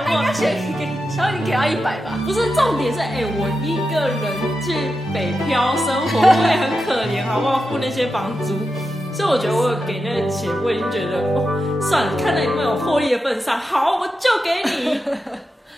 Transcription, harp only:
X:1
M:3/4
L:1/8
Q:1/4=178
K:D
V:1 name="Harp"
[A,,Dd] D d F D A, | A,, A, c A E A, | D, A, d A F A, | D, _B, d _B G B, |
D, A, d A F A, | G,, B, e B E B, | A,, A, e A E A, | B,, D d G A,, [GA] |
D, D A d F D | D, A, A d F D | [K:G] G,, D B G D D, | G,, D B G D D, |
F,, C d D C F, |]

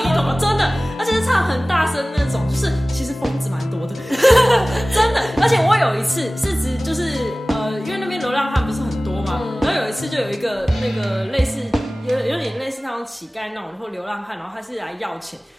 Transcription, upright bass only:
X:1
M:6/8
L:1/8
Q:3/8=56
K:Am
V:1 name="Upright bass" clef=bass
F,,,3 F,,3 | C,,3 C,3 | C,,3 C,3 | D,,3 D,3 |
D,,3 D,3 | A,,2 A,, A,,3 |]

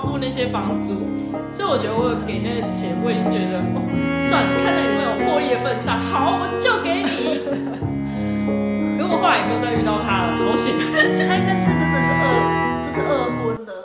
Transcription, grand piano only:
X:1
M:3/4
L:1/8
Q:1/4=93
K:C#dor
V:1 name="Grand piano"
C,, G,, [Dd] C [Dd] G,, | D,, A,, [Dd] A, [Dd] A,, | E,, B,, [FB] G, [FB] B,, | F,, C, [FA] C [FA] C, |
C,, G,, [Gc] D [Gc] G,, | D,, A,, [FA] D [FA] A,, | E,, B,, [FG] B, [FG] B,, |]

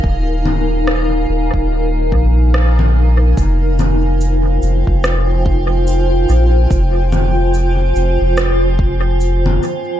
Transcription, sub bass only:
X:1
M:4/4
L:1/16
Q:"Swing 16ths" 1/4=72
K:Fm
V:1 name="Sub bass" clef=bass
E,,,6 E,,, E,,,3 B,,,6 | F,,,6 F,,, F,,,6- F,,, B,,,2 | F,,,6 F,,, F,,,6- F,,, z2 |]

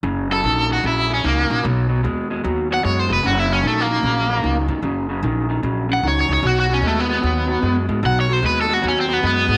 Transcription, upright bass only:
X:1
M:4/4
L:1/8
Q:"Swing" 1/4=150
K:F#
V:1 name="Upright bass" clef=bass
F,,,2 A,,,2 A,,,2 C,, A,,, | B,,,2 D,,2 D,,2 F,, E,,, | F,,,2 A,,,2 A,,,2 C,, D,, | F,,,2 A,,,2 A,,,2 C,, C,, |
B,,,2 D,,2 D,,2 F,, G,, | B,,,2 D,,2 D,,2 F,, G,, |]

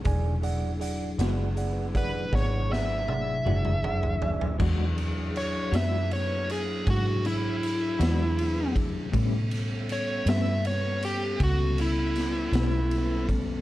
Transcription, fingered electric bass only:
X:1
M:12/8
L:1/8
Q:3/8=53
K:Emix
V:1 name="Fingered electric bass" clef=bass
E,,,3 F,,,3 G,,,3 F,,,3 | E,,3 F,,3 G,,3 E,,3 | A,,3 =G,,3 C,,3 B,,,3 |]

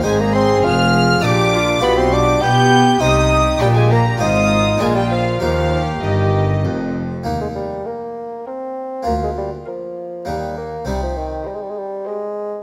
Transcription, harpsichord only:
X:1
M:3/4
L:1/8
Q:1/4=100
K:Eb
V:1 name="Harpsichord"
[A,Ec]4 [A,Dd]2 | [Fd]4 [Ec]2 | [Dd]2 [A,Fc]2 [A,DB]2 | [EB]6 |
[B,E]6 | [B,F]4 [B,E]2 | [CE]6 |]
V:2 name="Harpsichord" clef=bass
A,,2 F,,2 B,,2 | =B,,2 =B,2 C,2 | B,,2 A,,2 B,,2 | E,,2 G,,2 F,,2 |
E,,2 z4 | D,,2 z2 E,,2 | C,2 z4 |]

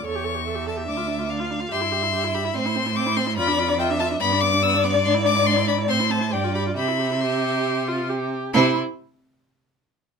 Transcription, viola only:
X:1
M:4/4
L:1/16
Q:1/4=143
K:C
V:1 name="Viola"
A G A G A G A G D F D F D F D F | G E G E G E G E C E C E C E C E | F D F D F D F D B, D B, D B, D B, D | D E D E D E D E C E C E G F G F |
G E G E G6 F2 G4 | E2 z12 z2 |]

